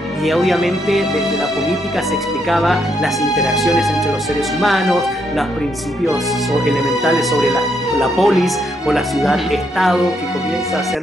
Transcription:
Already playing: G1 A#3 C#4 E4 A#4 C#5
0.10 G3 C#4 D#4 D#5
0.33 A#3 E4 G4 G5
0.57 G1 G3 C#4 E4 G4 E5
0.81 A#3 E4
1.04 G3 C#4
1.27 A#3 E4
1.50 G1 G3 C#4 G4
1.73 A#3 E4
1.95 G3 C#4 D#4 B4 B5
2.20 A#3 E4
2.40 G#1 G#3 C#4 D#4 A#4 A#5
2.64 B3 F#4 G#4 F#5
2.88 G#3 D#4 G#4 G#5
3.13 B3 G#4
3.32 G#1 G#3 B3 D#4
3.56 B3 G#4
3.78 G#3 D#4
4.03 B3 G#4
4.23 A#1 G3 D#4 G4 G5
4.47 A#3 C#4
4.68 G3 D#4 G4
4.94 A#3 C#4
5.13 A#1 G3 D#4 A#4
5.39 A#3 C#4
5.59 G3 D#4 G4
5.85 A#3 C#4
6.06 B1 B3 D#4 G#4 G#5
6.30 G#3 B3
6.51 B3 D#4 B4 B5
6.75 G#3 B3
6.97 B1 B3 D#4 F#4
7.22 G#3 B3
7.44 B3 D#4 G#4
7.67 G#3 B3
7.88 C#2 E3 E4 F#4 A#4 A#5
8.13 G#3 C#4
8.33 E3 E4 G#4 G#5
8.58 G#3 C#4
8.78 C#2 E3 E4 F#4 F#5
9.02 G#3 C#4
9.25 E3 E4 G#4
9.50 G#3 C#4
9.70 F#2 C#4 E4 F#4 A#4 F#5
9.96 A#3 F#4
10.18 C#4 E4 B4
10.42 A#3 F#4
10.63 F#2 C#4 E4 A#4
10.89 A#3 F#4

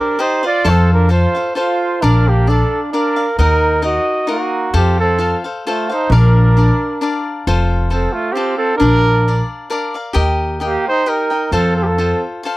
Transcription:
Already playing: D4 G4 A#4 C5 D5
0.19 D#4 G4 C5 D5 D#5
0.43 F4 C5 D5 D#5
0.47 D5
0.64 F2 F4 A4 C5 F5
0.69 C4 A4
0.93 D4 A#4
1.09 F4 A4 C5 F5
1.35 A4 C5 F5
1.55 F4 A4 C5 F5
1.60 F4
2.02 A#1 D4 A#4 D5 F5
2.28 A#3 G4
2.47 D4 A4 D5 F5
2.92 D4 A#4 D5 F5
3.16 A#4 D5 F5
3.38 D#2 D#4 A#4 D#5 F#5
3.82 D#4 F#4 A#4 D#5 F#5
4.27 A#3 D#4 F#4 A#4 D#5 F#5
4.74 F2 C4 F4 G4 A4 C5 F5
5.00 C4 A4
5.19 F4 A4 C5 F5
5.44 A4 C5 F5
5.67 A3 F4 A4 C5 F5
5.89 D#4 A4 C5 F5
6.10 A#1 D4 A#4 D5 F5
6.14 D4
6.57 D4 A#4 D5 F5
7.01 D4 A#4 D5 F5
7.47 F1 F4 A4 C5 F5
7.90 C4 F4 A4 C5 F5
8.13 A3 F4
8.32 C4 F4 G4
8.37 A4 C5 F5
8.57 C4 A4
8.77 D4 A#4
8.81 A#1 A#4 D5 F5
9.28 D4 A#4 D5 F5
9.70 D4 A#4 D5 F5
9.94 A#4 D5 F5
10.13 D#2 G4 A#4 D#5 G5
10.60 G4 A#4 D#5 G5
10.65 A#3 G4
10.88 D#4 C5
11.06 D#4 G4 A#4 D#5 G5
11.30 A#4 D#5 G5
11.52 F2 C4 F4 A4 C5 F5
11.76 C4 A4
11.83 A#3 G4 A4
11.92 C4
11.98 F4 A4 C5 F5
12.43 F4 A4 C5 F5

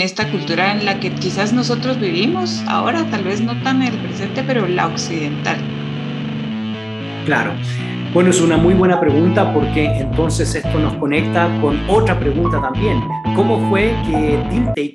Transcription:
0.22 D3
0.48 A3
0.74 B3
1.01 D3
1.28 A3
1.54 D3
1.79 B3
2.05 A3
2.32 A2
2.58 A3
2.83 C#4
3.08 E3
3.34 B2
3.61 F#3
3.87 D4
4.13 A3
4.40 D3
4.65 A3
4.91 B3
5.18 D3
5.44 A3
5.70 D3
5.96 B3
6.22 A3
6.48 A2
6.74 A3
7.01 C#4
7.27 E3
7.53 B2
7.79 F#3
8.05 D4
8.30 A3
8.56 A1 A2 E5
8.82 muted fingered electric bass stroke, muted distorted electric guitar stroke
8.94 G#5
9.08 A2 A3
9.39 E5
9.47 F#5
9.61 A1 A2
9.85 A1 A2 E5
10.00 A1 A2
10.13 B1 B2
10.26 A1 A2
10.64 A1 A2 E5
10.91 muted distorted electric guitar stroke, muted fingered electric bass stroke
11.17 A2 A3
11.68 A1 A2
11.96 A1 A2
12.09 A1 A2
12.21 B1 B2
12.35 A1 A2
12.45 C#6
12.57 B5
12.75 A1 A2
13.00 muted distorted electric guitar stroke, muted fingered electric bass stroke
13.10 A5
13.25 A2 A3 A5
13.38 G#5
13.63 A5
13.77 A1 A2
14.03 A1 A2
14.14 A2 F#5
14.18 A1
14.29 B1 B2
14.43 A1 A2
14.67 E5

